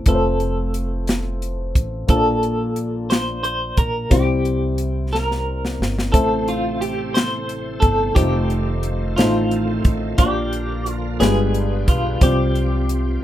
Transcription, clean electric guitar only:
0, 0, Header, 1, 2, 480
1, 0, Start_track
1, 0, Key_signature, -1, "major"
1, 0, Tempo, 674916
1, 45, Time_signature, 6, 3, 24, 8
1, 9413, End_track
2, 0, Start_track
2, 0, Title_t, "Clean electric guitar"
2, 0, Program_c, 0, 27
2, 61, Note_on_c, 0, 69, 66
2, 1223, Note_off_c, 0, 69, 0
2, 1493, Note_on_c, 0, 69, 82
2, 2201, Note_off_c, 0, 69, 0
2, 2204, Note_on_c, 0, 72, 77
2, 2427, Note_off_c, 0, 72, 0
2, 2442, Note_on_c, 0, 72, 75
2, 2686, Note_off_c, 0, 72, 0
2, 2689, Note_on_c, 0, 70, 75
2, 2923, Note_on_c, 0, 67, 73
2, 2933, Note_off_c, 0, 70, 0
2, 3646, Note_on_c, 0, 70, 66
2, 3665, Note_off_c, 0, 67, 0
2, 4351, Note_off_c, 0, 70, 0
2, 4354, Note_on_c, 0, 69, 77
2, 4606, Note_off_c, 0, 69, 0
2, 4612, Note_on_c, 0, 65, 68
2, 4842, Note_off_c, 0, 65, 0
2, 4845, Note_on_c, 0, 67, 72
2, 5081, Note_on_c, 0, 72, 73
2, 5092, Note_off_c, 0, 67, 0
2, 5545, Note_off_c, 0, 72, 0
2, 5547, Note_on_c, 0, 69, 75
2, 5794, Note_off_c, 0, 69, 0
2, 5797, Note_on_c, 0, 67, 76
2, 6493, Note_off_c, 0, 67, 0
2, 6518, Note_on_c, 0, 65, 65
2, 7034, Note_off_c, 0, 65, 0
2, 7241, Note_on_c, 0, 67, 75
2, 7760, Note_off_c, 0, 67, 0
2, 7760, Note_on_c, 0, 65, 75
2, 7962, Note_off_c, 0, 65, 0
2, 7965, Note_on_c, 0, 68, 67
2, 8453, Note_off_c, 0, 68, 0
2, 8456, Note_on_c, 0, 65, 59
2, 8695, Note_off_c, 0, 65, 0
2, 8697, Note_on_c, 0, 67, 68
2, 9413, Note_off_c, 0, 67, 0
2, 9413, End_track
0, 0, End_of_file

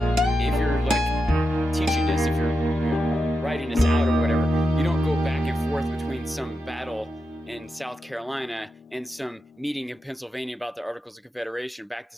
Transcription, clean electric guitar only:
0, 0, Header, 1, 2, 480
1, 0, Start_track
1, 0, Key_signature, -3, "major"
1, 0, Tempo, 742574
1, 834, Time_signature, 3, 2, 24, 8
1, 834, Tempo, 809717
1, 1794, Tempo, 916031
1, 5531, End_track
2, 0, Start_track
2, 0, Title_t, "Clean electric guitar"
2, 0, Program_c, 0, 27
2, 0, Note_on_c, 0, 53, 91
2, 0, Note_on_c, 0, 56, 61
2, 0, Note_on_c, 0, 65, 74
2, 340, Note_on_c, 0, 62, 60
2, 825, Note_off_c, 0, 53, 0
2, 827, Note_on_c, 0, 51, 83
2, 832, Note_off_c, 0, 65, 0
2, 876, Note_off_c, 0, 62, 0
2, 879, Note_off_c, 0, 56, 0
2, 1304, Note_on_c, 0, 58, 67
2, 2238, Note_off_c, 0, 51, 0
2, 2245, Note_on_c, 0, 51, 72
2, 2254, Note_off_c, 0, 58, 0
2, 2260, Note_on_c, 0, 58, 74
2, 2282, Note_on_c, 0, 67, 88
2, 4287, Note_off_c, 0, 51, 0
2, 4303, Note_off_c, 0, 58, 0
2, 4325, Note_off_c, 0, 67, 0
2, 5531, End_track
0, 0, End_of_file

